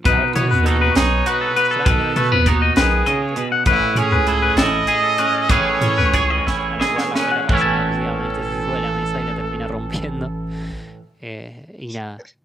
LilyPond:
<<
  \new Staff \with { instrumentName = "Clean electric guitar" } { \time 6/8 \key a \lydian \tempo 4. = 63 b'8 cis''16 b'16 a'16 b'16 gis'8 fis'16 a'16 b'16 a'16 | b'8 a'16 b'16 cis''16 dis''16 b'8 dis''16 cis''16 b'16 fis''16 | b'8 cis''16 b'16 a'16 b'16 a'8 gis'16 a'16 b'16 a'16 | b'8 a'16 b'16 cis''16 dis''16 cis''8 dis''16 cis''16 b'16 fis''16 |
<cis'' e'' a''>2.~ | <cis'' e'' a''>2. | }
  \new Staff \with { instrumentName = "Trumpet" } { \time 6/8 \key a \lydian dis'8 fis'4 cis''8 b'4 | a'8 b'8 fis'8 gis'4 r8 | e'8 gis'4 dis''4. | cis''2 r4 |
a'2.~ | a'2. | }
  \new Staff \with { instrumentName = "Clean electric guitar" } { \time 6/8 \key a \lydian << { r8 b8 dis'8 dis'8 fis'8 b8 | r8 a16 b16 dis'2 | r8 cis'8 e'8 e'8 gis'8 cis'8 | <e cis' e' gis'>8 cis'8 gis'8 e'8 gis'8 cis'8 |
<e cis' e'>2.~ | <e cis' e'>2. | } \\ { b,2. | b,4. dis8 cis8 b,8 | a,2. | a,2. |
a,2.~ | a,2. | } >> }
  \new Staff \with { instrumentName = "Sub bass" } { \clef bass \time 6/8 \key a \lydian b,,16 r16 b,16 dis,8. b,,8 r4 | b,,16 r16 b,16 dis,8. b,,8 r4 | a,,16 r16 a,16 cis,8. a,,8 r4 | a,,16 r16 a,16 cis,8. a,,8 r4 |
a,,2.~ | a,,2. | }
  \new DrumStaff \with { instrumentName = "Drums" } \drummode { \time 6/8 <hh bd>8 hh8 hh8 <hh sn>8 hh8 hh8 | <hh bd>8 hh8 <hh bd>8 <hh sn>8 hh8 hh8 | <hh bd>8 hh8 hh8 <hh sn>8 hh8 hh8 | <hh bd>8 hh8 <hh bd>8 sn8 sn16 sn16 sn8 |
bd4. r4. | r4. r4. | }
>>